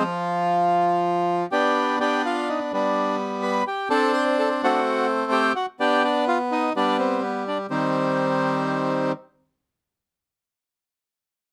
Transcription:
<<
  \new Staff \with { instrumentName = "Bandoneon" } { \time 4/4 \key g \phrygian \tempo 4 = 126 r2. g'4 | g'8 f'8 ees'8 d'4 r8 b'8 g'8 | a'8 c''8 a'8 fis'4 r8 g'8 fis'8 | g'8 d'8 f'8 ees'8 d'8 c'8 b8 d'8 |
c'2. r4 | r1 | }
  \new Staff \with { instrumentName = "Bandoneon" } { \time 4/4 \key g \phrygian f2. <b d'>4 | <b d'>4. <g b>2 r8 | <c' d'>4. <a c'>2 r8 | <b d'>2 <g b>2 |
<ees g>2. r4 | r1 | }
>>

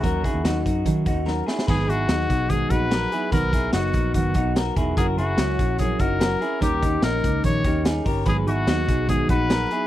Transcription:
<<
  \new Staff \with { instrumentName = "Trumpet" } { \time 4/4 \key gis \minor \tempo 4 = 146 fis'4. r2 r8 | gis'8 fis'4. gis'8 b'4. | ais'4 fis'4 fis'4 r4 | gis'8 fis'4. gis'8 ais'4. |
g'4 ais'4 cis''4 r4 | gis'8 fis'4. gis'8 b'4. | }
  \new Staff \with { instrumentName = "Clean electric guitar" } { \time 4/4 \key gis \minor <fis' ais'>8 <e' gis'>8 <dis' fis'>4. <dis' fis'>8 <fis' ais'>8 <e' gis'>8 | <gis' b'>8 <e' gis'>8 <dis' fis'>4. <dis' fis'>8 <fis' ais'>8 <e' gis'>8 | <fis' b'>8 <e' gis'>8 <dis' fis'>4. <dis' fis'>8 <fis' ais'>8 <e' gis'>8 | <fis' ais'>8 <e' gis'>8 <cis' fis'>4. <dis' fis'>8 <fis' ais'>8 <e' gis'>8 |
<g' ais'>8 <dis' g'>8 <ais dis'>4. <dis' g'>8 <dis' gis'>8 <g' ais'>8 | <gis' b'>8 <e' gis'>8 <dis' fis'>4. <dis' fis'>8 <fis' ais'>8 <e' gis'>8 | }
  \new Staff \with { instrumentName = "Steel-string acoustic guitar" } { \time 4/4 \key gis \minor <dis fis cis' dis' ais'>8 <cis' dis' ais'>8 <fis cis' dis' ais'>8 <cis' dis' ais'>8 <dis fis cis' dis' ais'>8 <cis' dis' ais'>8 <fis cis' dis' ais'>8 <cis' dis' ais'>8 | <gis, dis fis b dis' gis'>8 <fis b dis' gis'>8 <fis b dis' gis'>8 <fis b dis' gis'>8 <gis, dis fis b dis' gis'>8 <fis b dis' gis'>8 <fis b dis' gis'>8 <fis b dis' gis'>8 | <b, dis fis b dis' ais'>8 <fis b dis' ais'>8 <fis b dis' ais'>8 <fis b dis' ais'>8 <b, dis fis b dis' ais'>8 <fis b dis' ais'>8 <fis b dis' ais'>8 <fis b dis' ais'>8 | <fis cis' e' ais'>8 <cis' e' ais'>8 <fis cis' e' ais'>8 <cis' e' ais'>8 <fis cis' e' ais'>8 <cis' e' ais'>8 <fis cis' e' ais'>8 <cis' e' ais'>8 |
<dis g cis' dis' ais'>8 <cis' dis' ais'>8 <g cis' dis'>8 <cis' dis'>8 <dis g cis' dis' ais'>8 <cis' dis' ais'>8 <g cis' dis' ais'>8 <cis' dis' ais'>8 | <gis, dis fis b dis' gis'>8 <fis b dis' gis'>8 <fis b dis' gis'>8 <fis b dis' gis'>8 <gis, dis fis b dis' gis'>8 <fis b dis' gis'>8 <fis b dis' gis'>8 <fis b dis' gis'>8 | }
  \new Staff \with { instrumentName = "Picked electric bass" } { \clef bass \time 4/4 \key gis \minor dis,8 r16 dis,16 dis,8 fis,8 dis8 dis,4 r8 | gis,,8 gis,,8 dis,8 b,,4 ais,,4 r8 | b,,4 fis,,8 ais,,8 fis,,8 b,,4 e,,8 | fis,,8 fis,,8 cis,8 ais,,4 fis,,4 r8 |
dis,4 ais,,8 cis,8 ais,,8 dis,4 g,,8 | gis,,8 gis,,8 dis,8 b,,4 ais,,4 r8 | }
  \new DrumStaff \with { instrumentName = "Drums" } \drummode { \time 4/4 <hh bd>8 <hh bd>8 <hh sn>8 <hh bd>8 <hh bd>8 <hh bd>8 sn8 sn16 sn16 | <cymc bd>8 hh8 <hh sn>8 <hh bd>8 <hh bd>8 <hh bd>8 <hh sn>8 hh8 | <hh bd>8 <hh bd>8 <hh sn>8 <hh bd>8 <hh bd>8 <hh bd>8 <hh sn>8 <hh bd>8 | <hh bd>8 hh8 <hh sn>8 <hh bd>8 <hh bd>8 <hh bd>8 <hh sn>8 hh8 |
<hh bd>8 <hh bd>8 <hh sn>8 <hh bd>8 <hh bd>8 <hh bd>8 <hh sn>8 <hho bd>8 | <hh bd>8 hh8 <hh sn>8 <hh bd>8 <hh bd>8 <hh bd>8 <hh sn>8 hh8 | }
>>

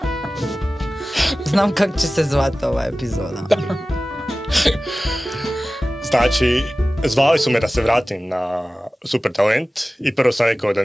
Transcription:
<<
  \new Staff \with { instrumentName = "Trumpet" } { \time 5/4 \key d \major \tempo 4 = 156 b'4 a'4 a'4 fis'4 e'8. fis'16 | g'4. r2 r8 fis'4 | b'4 a'8 d''4 cis''8 b'8 a'4 cis''8 | d''1 r4 |
d''8 r1 r8 | }
  \new Staff \with { instrumentName = "Grand piano" } { \time 5/4 \key d \major e'8 d'8 e'8 d'4 fis'8 e'8 fis'8 a'4 | e'8 d'8 e'8 d'4 fis'8 e'8 fis'8 g4 | e'8 d'8 e'8 d'4 fis'8 e'8 fis'8 a'4 | e'8 d'8 e'8 d'4 fis'8 e'8 fis'8 a'4 |
d'8 r1 r8 | }
  \new Staff \with { instrumentName = "Upright bass" } { \clef bass \time 5/4 \key d \major d,4. d,8 d,8 r8 d,2 | g,,4 d,8 g,,8 g,,8 g,,8 g,2 | d,4. d,8 d,8 r8 d,2 | d,4 a,,8 d,8 d,8 d,8 d2 |
d,8 r1 r8 | }
  \new DrumStaff \with { instrumentName = "Drums" } \drummode { \time 5/4 <hh bd>8 hh8 hh8 <hh bd>8 <hh bd>8 hh8 <hh bd>8 hh8 hh8 hh8 | <hh bd>8 hh8 hh8 <hh bd>8 <hh bd>8 hh8 <hh bd>8 hh8 hh8 hh8 | <hh bd>8 hh8 <hh sn>8 <hh bd>8 <hh bd>8 hh8 <hh bd>8 hh8 <hh sn>8 <hh sn>8 | <hh bd>8 hh8 <hh sn>8 hh8 <hh bd sn>8 <hh bd>8 <hh bd>8 hh8 \tuplet 3/2 { sn8 toml8 tomfh8 } |
<cymc bd>4 r4 r4 r4 r4 | }
>>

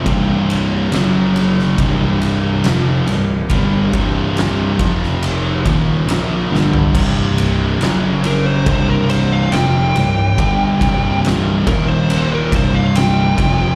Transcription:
<<
  \new Staff \with { instrumentName = "Lead electric guitar" } { \time 4/4 \key ees \lydian \tempo 4 = 70 r1 | r1 | r4. bes'16 c''8 bes'16 c''16 f''16 g''4~ | g''4 r8 bes'16 c''8 bes'16 c''16 f''16 g''4 | }
  \new Staff \with { instrumentName = "Distorted electric guitar" } { \clef bass \time 4/4 \key ees \lydian <c, g, c>4 <fis, cis fis>4 <c, g, c>4 <f, c f>8 <c, g,>8 | <g, d g>8 <c, g, c>4 <f, c f>4 <ees, bes, ees>8 <bes, f bes>8 <g, d g>8 | <c, g, c>4 <fis, cis fis>4 <c, g, c>4 <f, c f>8 <c, g,>8 | <g, d g>8 <c, g, c>4 <ees, bes, ees>4 <c, g, c>4 <f, c f>8 | }
  \new Staff \with { instrumentName = "Distorted electric guitar" } { \clef bass \time 4/4 \key ees \lydian <c, g, c>4 <fis, cis fis>4 <c, g, c>4 <f, c f>8 <c, g,>8 | <g, d g>8 <c, g, c>4 <f, c f>4 <ees, bes, ees>8 <bes, f bes>8 <g, d g>8 | <c, g, c>4 <fis, cis fis>4 <c, g, c>4 <f, c f>8 <c, g,>8 | <g, d g>8 <c, g, c>4 <ees, bes, ees>4 <c, g, c>4 <f, c f>8 | }
  \new Staff \with { instrumentName = "Distorted electric guitar" } { \clef bass \time 4/4 \key ees \lydian <c, g, c>4 <fis, cis fis>4 <c, g, c>4 <f, c f>8 <c, g,>8 | <g, d g>8 <c, g, c>4 <f, c f>4 <ees, bes, ees>8 <bes, f bes>8 <g, d g>8 | <c, g, c>4 <fis, cis fis>4 <c, g, c>4 <f, c f>8 <c, g,>8 | <g, d g>8 <c, g, c>4 <ees, bes, ees>4 <c, g, c>4 <f, c f>8 | }
  \new Staff \with { instrumentName = "Picked electric bass" } { \clef bass \time 4/4 \key ees \lydian c,,4 fis,,4 c,,4 f,,8 c,,8 | g,,8 c,,4 f,,4 ees,,8 bes,,8 g,,8 | c,,4 fis,,4 c,,4 f,,8 c,,8 | g,,8 c,,4 ees,,4 c,,4 f,,8 | }
  \new DrumStaff \with { instrumentName = "Drums" } \drummode { \time 4/4 <bd cymr>8 cymr8 <cymr sn>8 cymr16 sn16 <bd cymr>8 cymr8 <cymr sn>8 <cymr sn>8 | <bd cymr>8 <bd cymr>8 <cymr sn>8 <bd cymr>16 sn16 cymr8 <bd cymr>8 <cymr sn>8 sn16 tomfh16 | <cymc bd>8 cymr8 <cymr sn>8 cymr8 <bd cymr>8 cymr8 <cymr sn>8 cymr8 | <bd cymr>8 <bd cymr>8 <cymr sn>8 <bd cymr>8 cymr8 <bd cymr>8 <cymr sn>8 <bd cymr>8 | }
>>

